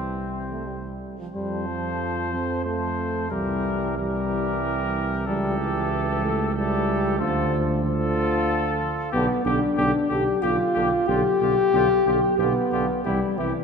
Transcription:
Already playing: tuba C2, trombone E3, french horn G3, trumpet C4, cornet C5
0.50 trombone A3
0.67 trombone G3
1.19 trombone F3
1.35 tuba F2, trombone F3, french horn G3, trumpet A4, cornet C5
1.67 french horn F3
2.33 french horn C4
2.65 trombone F3, french horn A3, trumpet A4, cornet C5
3.31 tuba C2, trombone E3, french horn G3, trumpet G4, cornet A#4
3.97 trombone E3, french horn G3, trumpet G4, cornet A#4
5.26 tuba C#2, trombone E3, french horn G3, trumpet G4, cornet A4
5.59 french horn E3
6.23 french horn A3
6.55 trombone E3, french horn G3, trumpet G4, cornet A4
7.19 tuba D2, trombone D3, french horn F3, trumpet F4, cornet A4
7.84 trombone D3, french horn F3, trumpet F4, cornet A4
9.12 tuba B1, trombone D3, french horn B3, cornet G4, trumpet G4
9.45 tuba B1, trombone D3, french horn D4, cornet G4, trumpet G4
9.77 tuba B1, trombone D3, cornet G4, trumpet G4
10.09 tuba B1, trombone D3, cornet G4, trumpet G4, french horn G4
10.42 tuba B1, trombone D3, french horn F4, cornet G4, trumpet G4
10.74 tuba B1, trombone D3, cornet G4, trumpet G4
11.07 tuba B1, trombone D3, trumpet F4, cornet G4, french horn G4
11.40 tuba B1, trombone D3, trumpet F4, cornet G4
11.73 tuba B1, trombone D3, trumpet F4, cornet G4
12.06 tuba B1, trombone D3, trumpet F4, cornet G4
12.38 tuba B1, trombone D3, french horn B3, trumpet F4, cornet G4
12.72 tuba B1, trombone D3, trumpet F4, cornet G4
13.05 tuba C2, trombone E3, french horn G3, trumpet E4, cornet G4
13.38 tuba C2, trombone E3, french horn E3, trumpet E4, cornet G4

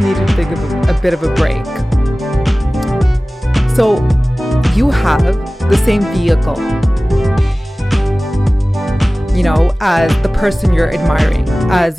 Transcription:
Already playing: ambient pad G4 B4 D5 B5, downlifter
0.01 analog polysynth D3 G3 B3 G4, horn section D4 D5, open hi-hat, shaker
0.15 upright bass G1, closed hi-hat, shaker
0.28 upright bass G1, analog polysynth D3 G3 B3 G4, kick, snare, clap, closed hi-hat, shaker
0.42 closed hi-hat, shaker
0.56 upright bass G#1, open hi-hat, shaker
0.69 analog polysynth D3 G3 B3 G4, closed hi-hat, shaker
0.83 upright bass A1, horn section G3 G4, ambient pad C5 D5 A5, kick, closed hi-hat, shaker
0.97 closed hi-hat, shaker
1.10 open hi-hat, shaker
1.24 upright bass A1, analog polysynth D3 A3 C4 G4, horn section B3 B4, closed hi-hat, shaker
1.37 upright bass A2, horn section G3 G4, kick, snare, clap, closed hi-hat, shaker
1.51 closed hi-hat, shaker
1.65 horn section D4 D5, open hi-hat, shaker
1.79 upright bass A1, closed hi-hat, shaker
1.92 upright bass A2, analog polysynth D3 A3 C4 G4, kick, closed hi-hat, shaker
2.06 closed hi-hat, shaker
2.19 analog polysynth D3 A3 C4 G4, horn section D4 D5, open hi-hat, shaker
2.33 upright bass A1, closed hi-hat, shaker
2.46 analog polysynth D3 A3 C4 G4, kick, snare, clap, closed hi-hat, shaker
2.60 upright bass C2, closed hi-hat, shaker
2.74 upright bass A1, analog polysynth D3 A3 C4 G4, open hi-hat, shaker
2.88 upright bass A#1, closed hi-hat, shaker
3.01 upright bass B1, horn section F#3 F#4, ambient pad F#4 B4 D#5, kick, closed hi-hat, shaker
3.15 closed hi-hat, shaker
3.28 open hi-hat, shaker
3.42 upright bass B1, horn section B3 B4, closed hi-hat, shaker
3.55 upright bass B2, analog polysynth D#3 A3 B3 F#4, horn section F#3 F#4, kick, snare, clap, closed hi-hat, shaker
3.69 closed hi-hat, shaker
3.83 horn section D#4 D#5, open hi-hat, shaker
3.97 upright bass B1, closed hi-hat, shaker
4.10 upright bass B2, kick, closed hi-hat, shaker
4.24 closed hi-hat, shaker
4.37 analog polysynth D#3 A3 B3 F#4, horn section D#4 D#5, open hi-hat, shaker
4.51 upright bass B1, closed hi-hat, shaker
4.65 analog polysynth D#3 A3 B3 F#4, kick, snare, clap, closed hi-hat, shaker
4.78 closed hi-hat, shaker
4.92 upright bass A1, analog polysynth E3 A3 C4 G4, ambient pad G4 C5 E5, open hi-hat, shaker
5.06 closed hi-hat, shaker
5.19 upright bass A1, horn section G3 G4, kick, closed hi-hat, shaker
5.33 closed hi-hat, shaker
5.46 open hi-hat, shaker
5.60 upright bass E2, analog polysynth E3 A3 C4 G4, horn section B3 B4, closed hi-hat, shaker
5.73 upright bass A2, horn section A3 A4, kick, snare, clap, closed hi-hat, shaker
5.87 closed hi-hat, shaker
6.01 horn section E3 E4, open hi-hat, shaker
6.15 upright bass A1, closed hi-hat, shaker
6.28 upright bass A2, analog polysynth E3 A3 C4 F#4, kick, closed hi-hat, shaker
6.42 closed hi-hat, shaker
6.56 analog polysynth E3 A3 C4 G4, horn section E3 E4, open hi-hat, shaker
6.69 upright bass A1, closed hi-hat, shaker
6.83 analog polysynth E3 A3 C4 F#4, kick, closed hi-hat, high tom, shaker
6.97 upright bass A1, closed hi-hat, shaker
7.10 upright bass F1, analog polysynth E3 A3 C4 G4, mid tom, open hi-hat, shaker
7.24 upright bass F#1, closed hi-hat, floor tom, shaker
7.38 upright bass G1, horn section G3 G4, ambient pad B4 D5 B5, kick, crash
7.51 closed hi-hat, shaker
7.65 open hi-hat, shaker
7.78 upright bass G1, horn section B3 B4, closed hi-hat, shaker
7.92 upright bass G2, analog polysynth D3 G3 B3 G4, horn section G3 G4, kick, snare, clap, closed hi-hat, tambourine, shaker
8.06 closed hi-hat, shaker
8.19 horn section D4 D5, open hi-hat, shaker
8.33 upright bass G1, closed hi-hat, shaker
8.47 upright bass G2, kick, closed hi-hat, shaker
8.60 closed hi-hat, shaker
8.74 analog polysynth D3 G3 B3 G4, horn section D4 D5, open hi-hat, shaker
8.88 upright bass G1, closed hi-hat, shaker
9.01 upright bass G1, analog polysynth D3 G3 B3 G4, kick, snare, clap, closed hi-hat, tambourine, shaker
9.15 closed hi-hat, shaker
9.28 upright bass G#1, open hi-hat, shaker
9.42 analog polysynth D3 G3 B3 D4, closed hi-hat, shaker
9.56 upright bass A1, horn section G3 G4, ambient pad G4 C5 A5, kick, closed hi-hat, shaker
9.69 closed hi-hat, shaker
9.83 open hi-hat, shaker
9.96 upright bass A1, analog polysynth D3 A3 C4 G4, horn section B3 B4, closed hi-hat, shaker
10.10 upright bass A2, horn section G3 G4, kick, snare, clap, closed hi-hat, shaker
10.24 closed hi-hat, shaker
10.37 horn section D4 D5, open hi-hat, shaker
10.51 upright bass A1, closed hi-hat, shaker
10.65 upright bass A2, analog polysynth D3 A3 C4 F#4, kick, closed hi-hat, shaker
10.79 closed hi-hat, shaker
10.92 analog polysynth D3 A3 C4 G4, horn section D4 D5, open hi-hat, shaker
11.06 upright bass A1, closed hi-hat, shaker
11.19 analog polysynth D3 A3 C4 G4, kick, snare, clap, closed hi-hat, shaker
11.33 upright bass C2, closed hi-hat, shaker
11.46 upright bass A1, analog polysynth D3 A3 C4 F#4, open hi-hat, shaker
11.60 upright bass A#1, closed hi-hat, shaker
11.74 horn section F#3 F#4, ambient pad F#4 B4 D#5 A5

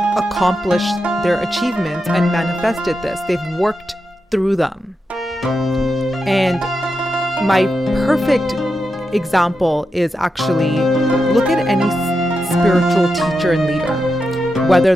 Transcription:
Already playing: guzheng G#3, erhu G#5
0.03 pipa G#4
0.12 pipa G#4
0.22 pipa G#4
0.36 pipa F4, erhu F5
0.71 guzheng G#3, pipa G#4, erhu G#5
0.97 pipa G#4
1.04 pipa F4, erhu F5
1.56 pipa F4
1.65 pipa F4
1.72 pipa F4, erhu D#5
1.77 pipa F4
1.86 pipa F4
1.94 pipa F4
2.06 guzheng F3, pipa F4, erhu F5
2.39 pipa D#4
2.58 pipa G#4
2.76 pipa F4, erhu F5
5.10 pipa A#3, erhu A#4
5.42 guzheng C3, pipa C4, erhu C5
6.13 erhu F5
6.21 erhu G#5
6.30 erhu F5
6.37 erhu G#5
6.46 erhu F5
6.54 erhu G#5
6.61 pipa F4, erhu F5
6.83 pipa F4, erhu F5
6.92 pipa F4
6.99 pipa F4
7.06 pipa F4
7.13 pipa F4
7.21 pipa F4
7.37 pipa D#4
7.51 guzheng C3, pipa C4
7.56 erhu C5
7.86 guzheng G#3
8.22 guzheng C4
8.57 guzheng D#4
8.93 guzheng G#4
10.39 guzheng C3, cello C3, pipa C4, erhu C5, dizi C5, high woodblock
10.59 guzheng G#3
10.76 guzheng C4
10.95 guzheng D#4
11.10 pipa F4, guzheng G#4, low woodblock
11.39 pipa A#4
11.46 pipa G#4, erhu G#5
11.80 cello F3, pipa F4, erhu F5, dizi F5, high woodblock
12.30 pipa A#4
12.36 pipa G#4
12.46 cello F3, erhu F5, dizi G#5
12.50 guzheng F3, pipa F4, dizi F5, low woodblock
12.60 pipa F4
12.68 pipa F4
12.75 pipa F4
12.82 pipa F4
12.90 pipa F4
12.96 pipa F4
13.03 pipa F4
13.17 cello D#3, pipa D#4, erhu D#5, high woodblock
13.23 dizi D#5
13.52 erhu D#5
13.80 pipa D#4
13.85 cello C3, pipa C4, erhu C5
13.90 dizi C5, low woodblock
14.20 pipa A#3, erhu A#4, dizi A#4
14.55 guzheng C3, cello C3, pipa C4, erhu C5, dizi C5, high woodblock

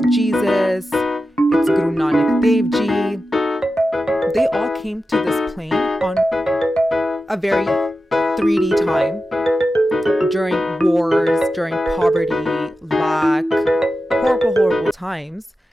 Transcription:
0.04 marimba B3
0.33 upright piano D#4 F#4 B4
0.47 upright piano D#4 F#4 B4
0.92 upright piano D#4 F#4 B4
1.38 marimba D4
1.52 marimba E4, upright piano E4 G#4 B4
1.67 upright piano E4 G#4 B4, marimba G4
1.97 marimba E4
2.12 marimba D4, upright piano E4 G#4 B4
2.28 marimba B3
2.43 marimba B3
2.73 upright piano D#4 F#4 B4
2.88 upright piano D#4 F#4 G#4
3.32 upright piano D#4 F#4 A4
3.62 marimba C#5
3.77 marimba E5
3.92 upright piano E4 G#4 B4
4.07 upright piano E4 G#4 C#5, marimba C#5
4.22 marimba B4
4.37 marimba E5
4.52 upright piano E4 G#4 B4
5.12 upright piano D#4 F#4 B4
5.27 upright piano D#4 F#4 A4
5.71 upright piano D#4 F#4 G#4
6.01 marimba C#5
6.17 marimba E5
6.32 upright piano E4 G#4 B4
6.46 upright piano E4 G#4 C#5, marimba C#5
6.62 marimba B4
6.76 marimba E5
6.91 upright piano E4 G#4 B4
7.51 upright piano E4 G#4 B4
7.66 upright piano E4 G#4 C#5
8.11 upright piano E4 G#4 B4
8.42 marimba E4
8.57 marimba F#4
8.71 upright piano E4 G#4 B4, marimba G#4
8.87 upright piano E4 G#4 B4
8.94 marimba E5
9.01 marimba C#5
9.31 upright piano E4 G#4 B4
9.46 marimba B4
9.61 marimba B4
9.75 marimba A4
9.91 upright piano D#4 F#4 B4
10.06 upright piano D#4 F#4 C#5, marimba G#4
10.21 marimba F#4
10.51 upright piano D#4 F#4 B4
10.81 marimba E4
11.11 upright piano E4 G#4 B4, marimba G#4
11.27 upright piano E4 G#4 B4, marimba B4
11.41 marimba C#5
11.71 upright piano E4 G#4 B4
11.86 marimba B4
12.01 marimba A4
12.16 marimba B4
12.30 upright piano D#4 F#4 B4
12.46 upright piano D#4 F#4 B4
12.91 upright piano D#4 F#4 G#4
13.22 marimba E4
13.51 upright piano E4 G#4 B4, marimba G#4
13.65 upright piano E4 G#4 B4, marimba B4
13.82 marimba C#5
14.10 upright piano E4 G#4 B4, marimba C#5
14.27 marimba B4
14.41 marimba B4
14.56 marimba A4
14.70 upright piano D#4 F#4 B4
14.85 upright piano D#4 F#4 B4, marimba G#4

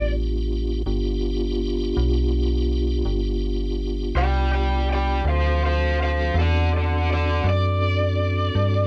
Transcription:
Already playing: fm bass A1, tonewheel organ B3 D4 F4 G4, electric slide guitar D5
0.86 fm bass G1, tonewheel organ B3 D4 F4 G4
1.97 fm bass B1
3.05 fm bass G1
4.15 fm bass C2, electric slide guitar D5 G5
4.54 electric slide guitar D5 G5
4.93 electric slide guitar D5 G5
5.23 fm bass D2, tonewheel organ C4 D4 F#4 A4
5.28 electric slide guitar C5 F5
5.66 electric slide guitar C5 F5
6.03 electric slide guitar C5 F5
6.34 fm bass E2
6.39 electric slide guitar A4 D5
6.77 electric slide guitar A4 D5
7.13 electric slide guitar A4 D5
7.44 fm bass F#2
7.49 electric slide guitar D5
8.55 fm bass G2

